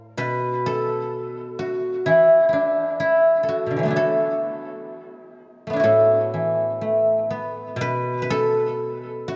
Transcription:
Already playing: A2 A4 B4
0.17 B2 B4
0.66 A4
1.59 F#4
2.06 E3 E4
2.49 E4
2.53 D4
3.00 E4
3.43 A4
3.49 F#4
3.66 B2
3.71 D3
3.76 E3 F#3
3.83 A3 B3
3.88 D4 E4
3.96 F#4 A4
5.67 A3 B3
5.73 D4 E4
5.80 A2 F#4
5.84 A4
6.34 E3
6.81 A3
7.30 B3
7.76 B2
7.81 B4
8.22 B4
8.30 A4
9.28 F#4

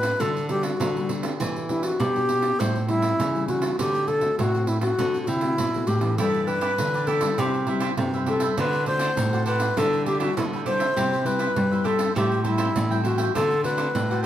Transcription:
Already playing: A2 A3 D4 F#4 B4
0.03 pandeiro
0.20 D3 G3 B3 F#4 A4, pandeiro
0.36 pandeiro
0.49 G3 B3 F#4 G4, pandeiro
0.63 F#4, pandeiro
0.80 D3, pandeiro
0.96 G3 B3 F#4, pandeiro
1.09 pandeiro
1.23 B3 D4 G4, pandeiro
1.40 E3, pandeiro
1.56 pandeiro
1.69 B3 D4 E4 G4, pandeiro
1.83 F#4, pandeiro
2.00 B2 G4, pandeiro
2.16 B3 D4 G4, pandeiro
2.29 pandeiro
2.42 pandeiro
2.60 A2 G3 C4 E4 C5, pandeiro
2.76 pandeiro
2.88 G3 C4 E4, pandeiro
3.02 pandeiro
3.19 C#3 E3, pandeiro
3.35 G3 C4 E4, pandeiro
3.48 F#4, pandeiro
3.62 pandeiro
3.79 D3 A3 C4 F#4 G4, pandeiro
3.95 pandeiro
4.08 A4, pandeiro
4.21 A3 C4 F#4, pandeiro
4.39 A2 F#4, pandeiro
4.54 A3 C4 F#4, pandeiro
4.67 E4, pandeiro
4.81 A3 C4 F#4, pandeiro
4.99 D3 A3 C4 F#4, pandeiro
5.14 pandeiro
5.23 F#4, pandeiro
5.28 C3 E4
5.41 A3 C4 F#4, pandeiro
5.58 A2 B2, pandeiro
5.74 A3 C4 F#4, pandeiro
5.87 A2 G4, pandeiro
6.01 E3 B3 D4, pandeiro
6.18 G2 E4 G4 A4 B4 D5, pandeiro
6.34 pandeiro
6.47 E4 G4 B4 D5, pandeiro
6.61 E4 G4 B4 D5, pandeiro
6.78 D3 E3 B3 D4, pandeiro
6.94 G4 B4 D5, pandeiro
7.07 E3 B3 D4 E4 G4 A4 B4 D5, pandeiro
7.21 G3 B3 E4 G4 B4 D5, pandeiro
7.38 C3 G4 B4 C5 E5, pandeiro
7.54 pandeiro
7.67 G3 B3 E4 G4 B4 C5 E5, pandeiro
7.80 G4 B4 C5 E5, pandeiro
7.97 G2 C3 G3 B3 E4, pandeiro
8.13 B4 C5 E5, pandeiro
8.26 G3 B3 E4 G4 A4 B4 C5 E5, pandeiro
8.40 B4 C5 E5, pandeiro
8.57 D3 A3 C4 D4 F#4 B4 C5 D5 F#5, pandeiro
8.73 pandeiro
8.86 A3 C4 D4 F#4 C5 D5 F#5, pandeiro
8.99 D4 C5 D5 F#5, pandeiro
9.17 A2, pandeiro
9.33 A3 C4 F#4 C5 D5 F#5, pandeiro
9.46 D4 B4 C5 D5 F#5, pandeiro
9.60 C5 D5 F#5, pandeiro
9.77 D3 G3 B3 D4 E4 G4 A4 B4 E5, pandeiro
9.93 pandeiro
10.06 D4 G4 B4 E5, pandeiro
10.19 G3 B3 D4 E4 F#4 G4 B4 E5, pandeiro
10.37 D3 E4, pandeiro
10.53 G4 B4 E5, pandeiro
10.65 G3 B3 D4 E4 G4 B4 C5 E5, pandeiro
10.80 G4 B4 E5, pandeiro
10.96 C3 G3 B3 E4 G4 B4 C5 E5, pandeiro
11.13 pandeiro
11.25 G3 B3 E4 G4 B4 C5 E5, pandeiro
11.39 G4 B4 C5 E5, pandeiro
11.56 G2 G3, pandeiro
11.71 G3 B3 E4 B4 C5 E5, pandeiro
11.84 G4 A4 B4 C5 E5, pandeiro
11.98 B4 C5 E5, pandeiro
12.15 A2 G3 C4 E4 G4 A4 C5 E5 G5, pandeiro
12.32 pandeiro
12.44 G3 C4 E4 A4 C5 E5 G5, pandeiro
12.57 A4 C5 E5 G5, pandeiro
12.75 A2 E3, pandeiro
12.91 G3 C4 E4 C5 E5 G5, pandeiro
13.03 F#4 A4 C5 E5 G5, pandeiro
13.18 C5 E5 G5, pandeiro
13.35 D3 A3 C4 D4 F#4 A4 C5 D5 F#5, pandeiro
13.51 pandeiro
13.63 A3 C4 D4 F#4 B4 C5 D5 F#5, pandeiro
13.77 D4 C5 D5 F#5, pandeiro
13.95 A2, pandeiro
14.10 A3 C4 F#4 C5 D5 F#5, pandeiro

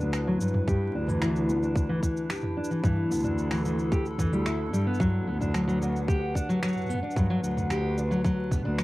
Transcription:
Already playing: D4 E4 B4
0.00 D2 D4, cabasa
0.13 finger snap, cabasa
0.27 F#3
0.41 G2 F#3, cabasa
0.48 cabasa
0.54 mid tom
0.68 G2 G4, kick, cabasa
0.95 D2 D4
1.08 E3, mid tom, cabasa
1.22 E3, finger snap, cabasa
1.36 cabasa
1.49 B3, cabasa
1.63 D4, cabasa
1.76 kick, cabasa
1.89 E3
2.03 E3, kick, cabasa
2.17 cabasa
2.30 G4, finger snap, cabasa
2.33 cabasa
2.35 cabasa
2.43 mid tom
2.57 D4
2.64 cabasa
2.71 E3, cabasa
2.83 G2 E3 A4, kick, cabasa
3.10 D2 B3, cabasa
3.14 cabasa
3.23 D4, mid tom, cabasa
3.25 cabasa
3.38 cabasa
3.51 E3, finger snap, cabasa
3.54 cabasa
3.57 cabasa
3.59 cabasa
3.61 cabasa
3.63 cabasa
3.65 E3, cabasa
3.79 cabasa
3.92 G4, kick, cabasa
4.06 cabasa
4.18 E3, kick, mid tom, cabasa
4.32 D2 G3, cabasa
4.46 E4, finger snap, cabasa
4.73 G2 G3, cabasa
4.87 B3
4.94 cabasa
5.00 G2 F#3 B4 F#5, kick, cabasa
5.26 D2 B3
5.41 D4, mid tom, cabasa
5.54 F#3, finger snap, cabasa
5.68 F#3, cabasa
5.81 F#3, cabasa
5.96 cabasa
6.08 G4, kick, cabasa
6.35 D4, kick, cabasa
6.49 F#3, cabasa
6.62 F#3, finger snap, cabasa
6.68 cabasa
6.73 mid tom, cabasa
6.77 cabasa
6.81 mid tom, cabasa
6.86 B3, cabasa
6.90 mid tom, cabasa
7.03 D4
7.11 cabasa
7.16 G2 F#3, kick, cabasa
7.30 F#3
7.43 D2 F#3, cabasa
7.57 mid tom, cabasa
7.70 G4, finger snap, cabasa
7.98 D4, cabasa
8.11 F#3, cabasa
8.24 F#3, kick, cabasa
8.51 B3, kick, mid tom, cabasa
8.54 mid tom
8.56 mid tom
8.58 mid tom
8.60 mid tom
8.62 D2 D4, mid tom
8.78 F#3, finger snap, cabasa

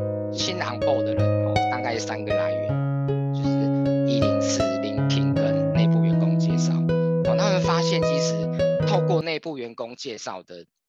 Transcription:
Already playing: G#2 D#4 F#4 B4 D#5
0.40 D#4
0.82 C#5
1.17 G#2 D#5
1.56 F#5
1.94 B4
2.30 D#5
2.69 C#3
3.08 G#4
3.44 C#4
3.86 C#5
4.21 G#2 D#5
4.60 E5
4.97 C#3
5.36 D#3 C#5
5.75 E3
6.13 D#4
6.50 B3
6.89 B4
7.25 E3 C#5
7.64 B4
8.02 D#5
8.43 B3
8.59 C#5
8.80 D#3 B4

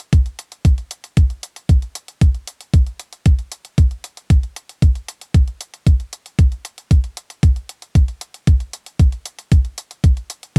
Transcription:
0.00 closed hi-hat
0.13 kick, closed hi-hat
0.26 closed hi-hat
0.39 closed hi-hat
0.52 closed hi-hat
0.65 kick, closed hi-hat
0.78 closed hi-hat
0.91 closed hi-hat
1.04 closed hi-hat
1.17 kick, closed hi-hat
1.30 closed hi-hat
1.43 closed hi-hat
1.56 closed hi-hat
1.69 kick, closed hi-hat
1.82 closed hi-hat
1.95 closed hi-hat
2.08 closed hi-hat
2.21 kick, closed hi-hat
2.35 closed hi-hat
2.47 closed hi-hat
2.61 closed hi-hat
2.74 kick, closed hi-hat
2.87 closed hi-hat
3.00 closed hi-hat
3.13 closed hi-hat
3.26 kick, closed hi-hat
3.39 closed hi-hat
3.52 closed hi-hat
3.65 closed hi-hat
3.78 kick, closed hi-hat
3.91 closed hi-hat
4.04 closed hi-hat
4.17 closed hi-hat
4.30 kick, closed hi-hat
4.43 closed hi-hat
4.56 closed hi-hat
4.69 closed hi-hat
4.82 kick, closed hi-hat
4.95 closed hi-hat
5.08 closed hi-hat
5.21 closed hi-hat
5.34 kick, closed hi-hat
5.48 closed hi-hat
5.61 closed hi-hat
5.74 closed hi-hat
5.87 kick, closed hi-hat
6.00 closed hi-hat
6.13 closed hi-hat
6.26 closed hi-hat
6.39 kick, closed hi-hat
6.52 closed hi-hat
6.65 closed hi-hat
6.78 closed hi-hat
6.91 kick, closed hi-hat
7.04 closed hi-hat
7.17 closed hi-hat
7.30 closed hi-hat
7.43 kick, closed hi-hat
7.56 closed hi-hat
7.69 closed hi-hat
7.82 closed hi-hat
7.95 kick, closed hi-hat
8.08 closed hi-hat
8.21 closed hi-hat
8.34 closed hi-hat
8.47 kick, closed hi-hat
8.60 closed hi-hat
8.73 closed hi-hat
8.86 closed hi-hat
8.99 kick, closed hi-hat
9.12 closed hi-hat
9.26 closed hi-hat
9.39 closed hi-hat
9.52 kick, closed hi-hat
9.65 closed hi-hat
9.78 closed hi-hat
9.91 closed hi-hat
10.04 kick, closed hi-hat
10.17 closed hi-hat
10.30 closed hi-hat
10.43 closed hi-hat

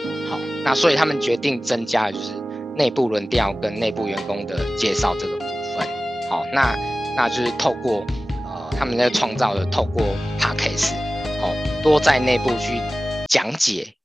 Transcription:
Already playing: A#4
0.04 G#2 D#3 A#3 C4 D#4 G#4
0.67 A#3 C4 D#4 G4
0.72 G#4
2.12 A#3 C4 D#4 G#4
3.34 F2 C3 G#3 C4 F4 G#4, kick, closed hi-hat
3.76 closed hi-hat
3.96 G#3 C4 F4 G5
4.17 cross-stick, closed hi-hat
4.58 G#4, kick, closed hi-hat
4.99 kick, closed hi-hat
5.39 G#3 C4 F4 G#4 F5, closed hi-hat
5.81 cross-stick, closed hi-hat
6.22 closed hi-hat
6.63 D#2 A#2 G#3 A#3 D#4 G#4 G#5, kick, closed hi-hat
7.05 closed hi-hat
7.25 G#3 A#3 D#4 A#4
7.46 cross-stick, closed hi-hat
7.87 A#5, closed hi-hat
8.08 kick, cross-stick
8.29 G#5, kick, closed hi-hat
8.51 G5
8.71 G3 G#3 A#3 D#4 F5, kick, closed hi-hat
9.14 D#5, snare
9.35 C#5, high tom
9.57 D#5, mid tom
9.78 floor tom
9.98 G#1 G#2 D#3 G#3 C4 D#4 G#4 C5 D#5 G#5 D#6, kick, crash
10.39 G#3 C4 D#4 G#4, closed hi-hat
10.81 G#3 C4 D#4 G#4 F5, cross-stick, closed hi-hat
11.24 G#1 D#5, closed hi-hat
11.46 cross-stick
11.65 kick, closed hi-hat
12.06 G#1 G#3 C4 D#4 F4 G#4 G#5, closed hi-hat
12.28 closed hi-hat
12.47 G#3 C4 D#4 G#4 F5, cross-stick, closed hi-hat
12.88 G#3 C4 D#4 G#4, closed hi-hat
12.92 D#5
13.11 closed hi-hat

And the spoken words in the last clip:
好，那所以他们决定增加的就是内部轮调跟内部员工的介绍这个部分。好，那那就是透过 呃他们在创造的透过 Podcast，好，多在内部去讲解。